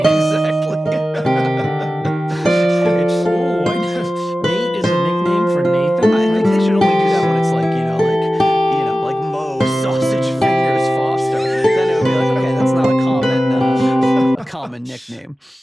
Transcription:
0, 0, Header, 1, 2, 480
1, 0, Start_track
1, 0, Key_signature, 0, "major"
1, 0, Tempo, 796813
1, 32, Time_signature, 6, 3, 24, 8
1, 8646, End_track
2, 0, Start_track
2, 0, Title_t, "Steel-string acoustic guitar"
2, 0, Program_c, 0, 25
2, 27, Note_on_c, 0, 75, 94
2, 29, Note_on_c, 0, 51, 69
2, 510, Note_off_c, 0, 75, 0
2, 515, Note_on_c, 0, 70, 40
2, 521, Note_on_c, 0, 75, 38
2, 751, Note_on_c, 0, 48, 54
2, 757, Note_off_c, 0, 75, 0
2, 759, Note_on_c, 0, 67, 69
2, 984, Note_off_c, 0, 48, 0
2, 987, Note_on_c, 0, 50, 56
2, 1225, Note_off_c, 0, 51, 0
2, 1230, Note_off_c, 0, 50, 0
2, 1233, Note_on_c, 0, 51, 50
2, 1455, Note_off_c, 0, 70, 0
2, 1476, Note_on_c, 0, 53, 63
2, 1477, Note_off_c, 0, 67, 0
2, 1478, Note_off_c, 0, 51, 0
2, 1479, Note_on_c, 0, 74, 95
2, 1719, Note_on_c, 0, 69, 39
2, 1957, Note_off_c, 0, 69, 0
2, 1959, Note_off_c, 0, 74, 0
2, 1959, Note_on_c, 0, 69, 41
2, 1962, Note_on_c, 0, 77, 39
2, 2203, Note_off_c, 0, 69, 0
2, 2205, Note_on_c, 0, 72, 91
2, 2672, Note_off_c, 0, 72, 0
2, 2675, Note_on_c, 0, 71, 81
2, 2895, Note_off_c, 0, 77, 0
2, 2912, Note_off_c, 0, 71, 0
2, 2913, Note_off_c, 0, 53, 0
2, 2914, Note_on_c, 0, 72, 95
2, 2920, Note_on_c, 0, 53, 68
2, 3165, Note_on_c, 0, 65, 40
2, 3395, Note_off_c, 0, 65, 0
2, 3402, Note_on_c, 0, 65, 41
2, 3628, Note_off_c, 0, 72, 0
2, 3630, Note_on_c, 0, 69, 88
2, 3639, Note_off_c, 0, 53, 0
2, 3641, Note_on_c, 0, 57, 54
2, 3879, Note_off_c, 0, 57, 0
2, 3882, Note_on_c, 0, 55, 57
2, 4103, Note_on_c, 0, 67, 78
2, 4113, Note_off_c, 0, 55, 0
2, 4116, Note_on_c, 0, 53, 58
2, 4329, Note_off_c, 0, 65, 0
2, 4351, Note_off_c, 0, 69, 0
2, 4352, Note_on_c, 0, 52, 74
2, 4356, Note_off_c, 0, 53, 0
2, 4593, Note_on_c, 0, 64, 44
2, 4813, Note_on_c, 0, 69, 76
2, 5053, Note_off_c, 0, 67, 0
2, 5060, Note_on_c, 0, 67, 77
2, 5541, Note_off_c, 0, 69, 0
2, 5783, Note_off_c, 0, 67, 0
2, 5786, Note_on_c, 0, 48, 68
2, 5786, Note_on_c, 0, 72, 82
2, 6033, Note_off_c, 0, 64, 0
2, 6035, Note_on_c, 0, 64, 42
2, 6266, Note_off_c, 0, 64, 0
2, 6273, Note_on_c, 0, 64, 41
2, 6274, Note_on_c, 0, 67, 96
2, 6460, Note_off_c, 0, 52, 0
2, 6989, Note_off_c, 0, 72, 0
2, 7013, Note_on_c, 0, 69, 76
2, 7208, Note_off_c, 0, 64, 0
2, 7228, Note_off_c, 0, 48, 0
2, 7235, Note_on_c, 0, 48, 58
2, 7237, Note_off_c, 0, 67, 0
2, 7245, Note_off_c, 0, 69, 0
2, 7260, Note_on_c, 0, 71, 86
2, 7351, Note_on_c, 0, 67, 35
2, 7590, Note_on_c, 0, 60, 47
2, 7731, Note_off_c, 0, 71, 0
2, 7736, Note_on_c, 0, 72, 81
2, 7958, Note_off_c, 0, 48, 0
2, 7960, Note_on_c, 0, 48, 57
2, 7966, Note_off_c, 0, 72, 0
2, 7969, Note_on_c, 0, 71, 82
2, 8194, Note_off_c, 0, 67, 0
2, 8196, Note_on_c, 0, 67, 38
2, 8308, Note_off_c, 0, 60, 0
2, 8311, Note_on_c, 0, 60, 49
2, 8442, Note_off_c, 0, 71, 0
2, 8449, Note_on_c, 0, 71, 71
2, 8646, Note_off_c, 0, 48, 0
2, 8646, Note_off_c, 0, 60, 0
2, 8646, Note_off_c, 0, 67, 0
2, 8646, Note_off_c, 0, 71, 0
2, 8646, End_track
0, 0, End_of_file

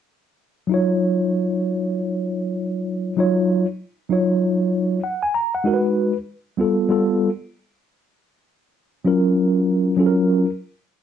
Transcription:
0, 0, Header, 1, 2, 480
1, 0, Start_track
1, 0, Key_signature, -6, "minor"
1, 0, Tempo, 618557
1, 551, Time_signature, 4, 2, 24, 8
1, 8557, End_track
2, 0, Start_track
2, 0, Title_t, "Tine electric piano"
2, 0, Program_c, 0, 4
2, 522, Note_on_c, 0, 54, 60
2, 540, Note_on_c, 0, 63, 63
2, 557, Note_on_c, 0, 65, 59
2, 574, Note_on_c, 0, 73, 76
2, 2425, Note_off_c, 0, 54, 0
2, 2434, Note_off_c, 0, 63, 0
2, 2443, Note_off_c, 0, 65, 0
2, 2451, Note_off_c, 0, 73, 0
2, 2458, Note_on_c, 0, 54, 76
2, 2469, Note_on_c, 0, 63, 69
2, 2476, Note_on_c, 0, 65, 71
2, 2484, Note_on_c, 0, 73, 80
2, 2827, Note_off_c, 0, 54, 0
2, 2833, Note_off_c, 0, 63, 0
2, 2837, Note_off_c, 0, 65, 0
2, 2840, Note_off_c, 0, 73, 0
2, 3177, Note_on_c, 0, 54, 65
2, 3185, Note_on_c, 0, 63, 64
2, 3198, Note_on_c, 0, 65, 61
2, 3204, Note_on_c, 0, 73, 70
2, 3869, Note_off_c, 0, 54, 0
2, 3873, Note_off_c, 0, 63, 0
2, 3880, Note_off_c, 0, 65, 0
2, 3883, Note_off_c, 0, 73, 0
2, 3908, Note_on_c, 0, 78, 57
2, 4055, Note_off_c, 0, 78, 0
2, 4056, Note_on_c, 0, 80, 73
2, 4142, Note_off_c, 0, 80, 0
2, 4148, Note_on_c, 0, 82, 70
2, 4296, Note_off_c, 0, 82, 0
2, 4304, Note_on_c, 0, 78, 67
2, 4377, Note_on_c, 0, 56, 71
2, 4384, Note_on_c, 0, 63, 62
2, 4393, Note_on_c, 0, 66, 66
2, 4403, Note_on_c, 0, 70, 61
2, 4453, Note_on_c, 0, 71, 78
2, 4462, Note_off_c, 0, 70, 0
2, 4532, Note_off_c, 0, 78, 0
2, 4747, Note_off_c, 0, 56, 0
2, 4750, Note_off_c, 0, 63, 0
2, 4755, Note_off_c, 0, 66, 0
2, 4785, Note_off_c, 0, 71, 0
2, 5101, Note_on_c, 0, 55, 71
2, 5109, Note_on_c, 0, 59, 68
2, 5119, Note_on_c, 0, 65, 63
2, 5129, Note_on_c, 0, 69, 77
2, 5332, Note_off_c, 0, 55, 0
2, 5341, Note_off_c, 0, 59, 0
2, 5341, Note_on_c, 0, 55, 73
2, 5348, Note_off_c, 0, 65, 0
2, 5350, Note_on_c, 0, 59, 70
2, 5356, Note_off_c, 0, 69, 0
2, 5357, Note_on_c, 0, 65, 67
2, 5365, Note_on_c, 0, 69, 80
2, 5648, Note_off_c, 0, 55, 0
2, 5652, Note_off_c, 0, 59, 0
2, 5656, Note_off_c, 0, 65, 0
2, 5660, Note_off_c, 0, 69, 0
2, 7019, Note_on_c, 0, 54, 70
2, 7026, Note_on_c, 0, 61, 59
2, 7032, Note_on_c, 0, 65, 61
2, 7042, Note_on_c, 0, 70, 69
2, 7710, Note_off_c, 0, 54, 0
2, 7714, Note_off_c, 0, 61, 0
2, 7717, Note_off_c, 0, 65, 0
2, 7722, Note_off_c, 0, 70, 0
2, 7735, Note_on_c, 0, 54, 70
2, 7742, Note_on_c, 0, 61, 63
2, 7752, Note_on_c, 0, 65, 59
2, 7758, Note_on_c, 0, 69, 55
2, 7809, Note_on_c, 0, 70, 79
2, 7819, Note_off_c, 0, 69, 0
2, 8106, Note_off_c, 0, 54, 0
2, 8110, Note_off_c, 0, 61, 0
2, 8114, Note_off_c, 0, 65, 0
2, 8143, Note_off_c, 0, 70, 0
2, 8557, End_track
0, 0, End_of_file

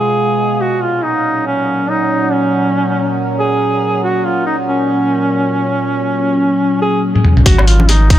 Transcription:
0, 0, Header, 1, 5, 480
1, 0, Start_track
1, 0, Tempo, 428571
1, 675, Time_signature, 4, 2, 24, 8
1, 9166, End_track
2, 0, Start_track
2, 0, Title_t, "Duduk"
2, 0, Program_c, 0, 69
2, 0, Note_on_c, 0, 68, 107
2, 680, Note_on_c, 0, 66, 100
2, 697, Note_off_c, 0, 68, 0
2, 923, Note_on_c, 0, 65, 92
2, 940, Note_off_c, 0, 66, 0
2, 1160, Note_on_c, 0, 63, 89
2, 1177, Note_off_c, 0, 65, 0
2, 1634, Note_off_c, 0, 63, 0
2, 1641, Note_on_c, 0, 61, 94
2, 2123, Note_on_c, 0, 63, 94
2, 2140, Note_off_c, 0, 61, 0
2, 2600, Note_on_c, 0, 61, 92
2, 2617, Note_off_c, 0, 63, 0
2, 3558, Note_off_c, 0, 61, 0
2, 3798, Note_on_c, 0, 68, 101
2, 4472, Note_off_c, 0, 68, 0
2, 4522, Note_on_c, 0, 66, 95
2, 4761, Note_on_c, 0, 65, 90
2, 4777, Note_off_c, 0, 66, 0
2, 4991, Note_off_c, 0, 65, 0
2, 4998, Note_on_c, 0, 63, 81
2, 5105, Note_off_c, 0, 63, 0
2, 5242, Note_on_c, 0, 61, 87
2, 7594, Note_off_c, 0, 61, 0
2, 7635, Note_on_c, 0, 68, 107
2, 7858, Note_off_c, 0, 68, 0
2, 8355, Note_on_c, 0, 66, 105
2, 8597, Note_on_c, 0, 65, 104
2, 8614, Note_off_c, 0, 66, 0
2, 8835, Note_on_c, 0, 63, 94
2, 8852, Note_off_c, 0, 65, 0
2, 9070, Note_off_c, 0, 63, 0
2, 9077, Note_on_c, 0, 63, 94
2, 9166, Note_off_c, 0, 63, 0
2, 9166, End_track
3, 0, Start_track
3, 0, Title_t, "Synth drone"
3, 0, Program_c, 1, 95
3, 0, Note_on_c, 1, 47, 76
3, 0, Note_on_c, 1, 56, 71
3, 0, Note_on_c, 1, 65, 83
3, 630, Note_off_c, 1, 56, 0
3, 631, Note_off_c, 1, 47, 0
3, 637, Note_off_c, 1, 65, 0
3, 678, Note_on_c, 1, 61, 82
3, 679, Note_on_c, 1, 46, 72
3, 682, Note_on_c, 1, 54, 68
3, 8312, Note_off_c, 1, 61, 0
3, 8313, Note_off_c, 1, 46, 0
3, 8314, Note_off_c, 1, 54, 0
3, 8354, Note_on_c, 1, 56, 70
3, 8354, Note_on_c, 1, 59, 82
3, 8355, Note_on_c, 1, 63, 94
3, 9166, Note_off_c, 1, 56, 0
3, 9166, Note_off_c, 1, 59, 0
3, 9166, Note_off_c, 1, 63, 0
3, 9166, End_track
4, 0, Start_track
4, 0, Title_t, "Sub bass"
4, 0, Program_c, 2, 38
4, 8356, Note_on_c, 2, 32, 102
4, 9166, Note_off_c, 2, 32, 0
4, 9166, End_track
5, 0, Start_track
5, 0, Title_t, "Drums"
5, 8014, Note_on_c, 9, 48, 46
5, 8115, Note_on_c, 9, 47, 73
5, 8126, Note_off_c, 9, 48, 0
5, 8227, Note_off_c, 9, 47, 0
5, 8255, Note_on_c, 9, 45, 77
5, 8354, Note_on_c, 9, 42, 88
5, 8355, Note_on_c, 9, 36, 122
5, 8367, Note_off_c, 9, 45, 0
5, 8466, Note_off_c, 9, 42, 0
5, 8467, Note_off_c, 9, 36, 0
5, 8495, Note_on_c, 9, 77, 80
5, 8502, Note_on_c, 9, 60, 63
5, 8596, Note_on_c, 9, 42, 56
5, 8607, Note_off_c, 9, 77, 0
5, 8614, Note_off_c, 9, 60, 0
5, 8708, Note_off_c, 9, 42, 0
5, 8733, Note_on_c, 9, 63, 99
5, 8834, Note_on_c, 9, 42, 82
5, 8840, Note_on_c, 9, 60, 88
5, 8845, Note_off_c, 9, 63, 0
5, 8946, Note_off_c, 9, 42, 0
5, 8952, Note_off_c, 9, 60, 0
5, 9074, Note_on_c, 9, 42, 57
5, 9075, Note_on_c, 9, 36, 103
5, 9166, Note_off_c, 9, 36, 0
5, 9166, Note_off_c, 9, 42, 0
5, 9166, End_track
0, 0, End_of_file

